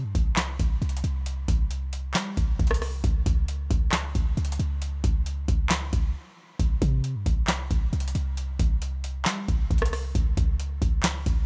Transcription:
0.04 0.15 G2 loud
0.15 0.58 C2 loud
0.15 kick loud
0.15 closed hi-hat medium
0.36 snare loud
0.36 clap medium
0.36 closed hi-hat medium
0.59 0.81 C2 loud
0.59 kick loud
0.59 closed hi-hat medium
0.82 1.03 C2 loud
0.82 closed hi-hat soft
0.89 closed hi-hat medium
0.97 closed hi-hat medium
1.04 1.47 C2 loud
1.04 closed hi-hat medium
1.26 closed hi-hat medium
1.48 2.17 C2 loud
1.48 kick loud
1.48 closed hi-hat medium
1.71 closed hi-hat medium
1.93 closed hi-hat medium
2.14 2.36 G3 loud
2.14 snare loud
2.14 clap medium
2.14 closed hi-hat medium
2.37 2.59 C2 loud
2.37 kick loud
2.37 closed hi-hat medium
2.59 3.02 C2 loud
2.59 kick loud
2.59 closed hi-hat medium
2.67 cross-stick medium
2.67 closed hi-hat medium
2.74 closed hi-hat medium
2.82 cross-stick medium
2.82 open hi-hat medium
3.04 3.25 C#2 loud
3.04 kick loud
3.04 closed hi-hat medium
3.26 3.69 C#2 loud
3.26 kick loud
3.26 closed hi-hat medium
3.48 closed hi-hat medium
3.71 4.13 C#2 loud
3.71 kick medium
3.71 closed hi-hat medium
3.92 snare loud
3.92 clap medium
3.92 closed hi-hat medium
4.15 4.36 C#2 loud
4.15 kick loud
4.15 closed hi-hat medium
4.37 4.59 C#2 loud
4.37 closed hi-hat medium
4.45 closed hi-hat medium
4.52 closed hi-hat medium
4.59 5.02 C#2 loud
4.59 closed hi-hat medium
4.82 closed hi-hat medium
5.04 5.47 C#2 loud
5.04 kick loud
5.04 closed hi-hat medium
5.26 closed hi-hat medium
5.48 5.91 C#2 loud
5.48 kick loud
5.48 closed hi-hat medium
5.70 snare loud
5.70 clap medium
5.70 closed hi-hat medium
5.93 6.14 C#2 loud
5.93 kick loud
5.93 closed hi-hat medium
6.59 6.81 C2 loud
6.59 kick loud
6.59 closed hi-hat medium
6.82 7.17 C3 loud
6.82 kick loud
6.82 closed hi-hat medium
7.04 closed hi-hat medium
7.15 7.26 G2 loud
7.26 7.69 C2 loud
7.26 kick loud
7.26 closed hi-hat medium
7.48 snare loud
7.48 clap medium
7.48 closed hi-hat medium
7.71 7.92 C2 loud
7.71 kick loud
7.71 closed hi-hat medium
7.93 8.14 C2 loud
7.93 closed hi-hat medium
8.00 closed hi-hat medium
8.08 closed hi-hat medium
8.15 8.58 C2 loud
8.15 closed hi-hat medium
8.37 closed hi-hat medium
8.59 9.28 C2 loud
8.59 kick loud
8.59 closed hi-hat medium
8.82 closed hi-hat medium
9.04 closed hi-hat medium
9.25 9.47 G3 loud
9.25 snare loud
9.25 clap loud
9.25 closed hi-hat medium
9.48 9.70 C2 loud
9.48 kick loud
9.48 closed hi-hat medium
9.71 10.13 C2 loud
9.71 kick loud
9.71 closed hi-hat medium
9.78 cross-stick medium
9.78 closed hi-hat medium
9.85 closed hi-hat medium
9.93 cross-stick medium
9.93 open hi-hat medium
10.15 10.36 C#2 loud
10.15 kick loud
10.15 closed hi-hat medium
10.37 10.80 C#2 loud
10.37 kick loud
10.37 closed hi-hat medium
10.60 closed hi-hat medium
10.82 11.24 C#2 loud
10.82 kick medium
10.82 closed hi-hat medium
11.03 snare loud
11.03 clap medium
11.03 closed hi-hat medium
11.26 11.45 C#2 loud
11.26 kick loud
11.26 closed hi-hat medium

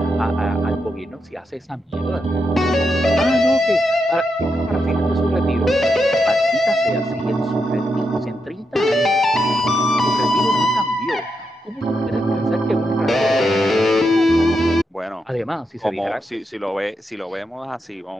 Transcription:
0.00 0.74 E2 medium
0.00 0.75 G#3 medium
0.00 0.75 B3 medium
0.00 0.75 D4 medium
0.00 0.75 G4 medium
1.92 2.18 E2 medium
1.92 2.18 G#3 medium
1.92 2.18 B3 medium
1.92 2.19 D4 medium
1.92 2.19 G4 medium
2.24 3.23 E2 medium
2.24 3.23 G#3 medium
2.24 3.23 B3 medium
2.24 3.23 D4 medium
2.24 3.23 G4 medium
2.57 2.73 F#4 medium
2.73 3.03 C#5 medium
3.05 3.17 E5 medium
3.18 4.38 E5 medium
4.39 4.65 E2 medium
4.39 4.66 G#3 medium
4.39 4.66 B3 medium
4.39 4.66 D4 medium
4.39 4.66 E4 medium
4.71 5.70 E2 medium
4.71 5.70 G#3 medium
4.71 5.70 B3 medium
4.71 5.70 D4 medium
4.71 5.70 G4 loud
5.67 5.82 C#5 loud
5.83 5.96 E5 medium
5.97 6.12 C#5 medium
6.14 6.26 E5 medium
6.27 6.87 E5 medium
6.87 7.13 B2 medium
6.87 7.13 A3 medium
6.87 7.13 D4 medium
6.87 7.13 D#4 medium
6.87 7.14 F#4 medium
7.19 8.18 B2 medium
7.19 8.18 A3 medium
7.19 8.18 D4 medium
7.19 8.18 D#4 medium
7.19 8.18 F#4 medium
8.76 8.91 A4 medium
8.92 9.05 D5 medium
9.05 9.23 G5 medium
9.23 9.36 A5 medium
9.33 9.60 B2 medium
9.33 9.60 A3 medium
9.33 9.60 D4 medium
9.33 9.60 D#4 medium
9.33 9.61 F#4 medium
9.33 9.66 B5 medium
9.64 10.64 B2 medium
9.64 10.64 A3 medium
9.64 10.64 D4 medium
9.64 10.64 D#4 medium
9.64 10.65 F#4 medium
9.68 9.97 D6 medium
10.00 11.19 B5 loud
11.81 12.07 A2 medium
11.81 12.07 C4 medium
11.81 12.07 C#4 medium
11.81 12.07 E4 medium
11.81 12.08 G4 loud
12.11 13.11 A2 medium
12.11 13.11 C4 medium
12.11 13.12 C#4 medium
12.11 13.12 E4 medium
12.11 13.12 G4 loud
13.08 13.39 C5 medium
13.08 13.38 E5 medium
13.40 13.68 G4 medium
13.40 13.69 B4 medium
13.69 13.98 E4 medium
13.69 13.99 A4 medium
14.02 14.82 E4 loud
14.29 14.55 E2 medium
14.29 14.55 G#3 medium
14.29 14.55 B3 medium
14.29 14.55 D4 medium
14.29 14.55 G4 medium
14.59 14.82 E2 medium
14.59 14.82 G#3 medium
14.59 14.82 B3 medium
14.59 14.82 D4 medium
14.59 14.82 G4 medium

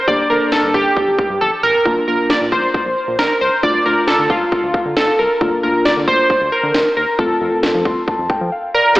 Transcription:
0.08 0.17 G1 loud
0.08 0.23 A#3 medium
0.08 0.23 D4 medium
0.08 0.23 G4 medium
0.08 0.31 D5 loud
0.08 kick loud
0.30 0.39 G1 medium
0.30 0.89 A#3 medium
0.30 0.89 D4 medium
0.30 0.89 A4 medium
0.30 0.51 A#4 medium
0.52 0.61 G1 loud
0.52 0.75 A4 medium
0.52 snare loud
0.63 0.73 G2 medium
0.74 0.84 G1 loud
0.74 1.43 G4 loud
0.74 kick loud
0.97 kick medium
1.08 1.17 G1 medium
1.19 kick loud
1.30 1.39 G2 loud
1.41 1.50 G1 loud
1.41 1.51 A4 loud
1.41 high tom medium
1.63 1.73 A1 medium
1.63 2.07 A#4 loud
1.63 mid tom medium
1.74 floor tom medium
1.85 1.95 A#1 loud
1.85 2.00 A#3 medium
1.85 2.00 D4 medium
1.85 2.00 F4 medium
1.85 kick loud
2.08 2.17 A#1 loud
2.08 2.67 A#3 medium
2.08 2.67 D4 medium
2.08 2.67 F4 medium
2.08 2.31 A#4 medium
2.30 2.39 A#1 loud
2.30 2.40 D5 medium
2.30 snare loud
2.41 2.50 A#2 loud
2.52 2.61 A#1 medium
2.52 3.21 C5 loud
2.52 kick medium
2.74 kick medium
2.86 2.95 A#1 loud
3.08 3.17 A#2 medium
3.19 3.28 A#1 loud
3.19 3.42 A#4 loud
3.19 snare loud
3.41 3.50 C2 medium
3.41 3.62 C5 medium
3.63 3.73 D2 loud
3.63 3.78 A3 medium
3.63 3.78 D4 medium
3.63 3.78 F4 medium
3.63 3.86 D5 loud
3.63 kick loud
3.85 3.95 D2 loud
3.85 4.45 A3 medium
3.85 4.45 D4 medium
3.85 4.45 F4 medium
3.85 4.08 A#4 medium
4.08 4.17 D2 loud
4.08 4.31 A4 medium
4.08 snare loud
4.19 4.28 D3 medium
4.30 4.39 D2 loud
4.30 4.99 F4 medium
4.30 kick loud
4.52 kick medium
4.63 4.73 D2 loud
4.74 kick medium
4.85 4.95 D3 medium
4.97 5.06 D2 loud
4.97 5.20 A4 medium
4.97 snare loud
5.19 5.28 C2 medium
5.19 5.60 A#4 medium
5.41 5.50 D2 loud
5.41 5.56 A#3 medium
5.41 5.56 D4 medium
5.41 5.56 F4 medium
5.41 kick loud
5.63 5.73 D2 medium
5.63 6.23 A#3 medium
5.63 6.23 D4 medium
5.63 6.23 F4 medium
5.63 5.86 A#4 medium
5.85 5.95 D2 loud
5.85 5.95 D5 medium
5.85 snare loud
5.97 6.06 D3 loud
6.08 6.17 D2 loud
6.08 6.49 C5 loud
6.08 kick loud
6.30 kick medium
6.41 6.50 D2 loud
6.52 6.96 A#4 loud
6.63 6.73 D3 loud
6.74 6.84 D2 loud
6.74 snare loud
6.97 7.06 D#2 loud
6.97 7.20 A#4 medium
7.19 7.28 F2 loud
7.19 7.34 A3 medium
7.19 7.34 C4 medium
7.19 7.34 F4 medium
7.19 8.48 A4 medium
7.19 kick loud
7.41 7.50 F2 loud
7.41 8.00 A3 medium
7.41 8.00 C4 medium
7.41 8.00 F4 medium
7.63 7.73 F2 loud
7.63 snare loud
7.74 7.84 F3 loud
7.85 7.95 F2 medium
7.85 8.06 C6 medium
7.85 kick loud
8.08 8.28 A5 medium
8.08 kick medium
8.19 8.28 F2 loud
8.30 8.51 G5 medium
8.30 kick medium
8.41 8.50 F3 medium
8.52 8.73 F5 medium
8.74 9.00 A#4 loud
8.74 8.95 D5 medium
8.97 9.00 D#2 loud
8.97 9.00 G3 medium
8.97 9.00 A#3 medium
8.97 9.00 D#4 medium
8.97 9.00 G4 medium
8.97 kick loud
8.97 crash medium

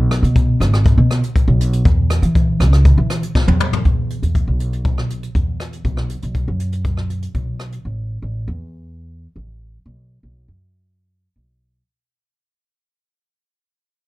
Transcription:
0.00 0.19 B1 loud
0.11 cross-stick medium
0.11 closed hi-hat medium
0.23 0.62 B2 medium
0.23 closed hi-hat medium
0.36 kick medium
0.36 closed hi-hat medium
0.60 0.94 G#1 medium
0.60 cross-stick medium
0.60 closed hi-hat medium
0.74 cross-stick medium
0.74 closed hi-hat medium
0.86 kick loud
0.86 closed hi-hat medium
0.98 1.20 B2 loud
1.11 cross-stick medium
1.11 closed hi-hat medium
1.23 closed hi-hat medium
1.36 kick medium
1.36 closed hi-hat medium
1.48 1.81 B1 loud
1.61 closed hi-hat medium
1.73 closed hi-hat medium
1.85 2.19 E2 loud
1.85 kick loud
1.85 closed hi-hat medium
2.10 cross-stick medium
2.10 closed hi-hat loud
2.22 2.61 E3 medium
2.22 closed hi-hat medium
2.35 kick loud
2.35 closed hi-hat medium
2.60 2.93 C#2 medium
2.60 cross-stick medium
2.60 closed hi-hat medium
2.73 cross-stick medium
2.73 closed hi-hat medium
2.85 kick loud
2.85 closed hi-hat medium
2.98 3.20 E3 loud
3.10 cross-stick medium
3.10 closed hi-hat medium
3.23 closed hi-hat medium
3.35 kick medium
3.35 snare medium
3.48 3.81 E2 medium
3.48 high tom medium
3.60 mid tom medium
3.73 floor tom medium
3.85 4.18 E2 medium
3.85 kick medium
3.85 closed hi-hat soft
4.10 closed hi-hat medium
4.23 4.45 E2 medium
4.23 closed hi-hat soft
4.35 kick medium
4.35 closed hi-hat medium
4.48 5.25 B1 medium
4.60 closed hi-hat medium
4.73 closed hi-hat soft
4.85 kick loud
4.85 closed hi-hat medium
4.98 cross-stick medium
5.10 closed hi-hat medium
5.23 closed hi-hat medium
5.35 5.79 E2 medium
5.35 kick medium
5.35 closed hi-hat medium
5.60 cross-stick medium
5.60 closed hi-hat medium
5.73 closed hi-hat medium
5.85 6.18 B1 medium
5.85 kick medium
5.85 closed hi-hat soft
5.97 cross-stick medium
6.10 closed hi-hat medium
6.22 6.45 B1 medium
6.22 closed hi-hat medium
6.35 kick medium
6.35 closed hi-hat medium
6.48 7.25 F#2 medium
6.60 closed hi-hat medium
6.72 closed hi-hat soft
6.85 kick loud
6.85 closed hi-hat medium
6.97 cross-stick medium
7.10 closed hi-hat medium
7.22 closed hi-hat medium
7.35 7.79 B1 medium
7.35 kick medium
7.35 closed hi-hat medium
7.60 cross-stick medium
7.60 closed hi-hat medium
7.72 closed hi-hat soft
7.85 8.18 A1 medium
8.22 8.45 A1 medium
8.48 9.25 E2 medium
9.36 9.80 A1 medium
9.86 10.19 B1 medium
10.23 10.45 B1 medium
10.48 11.26 F#2 medium
11.36 11.80 B1 medium

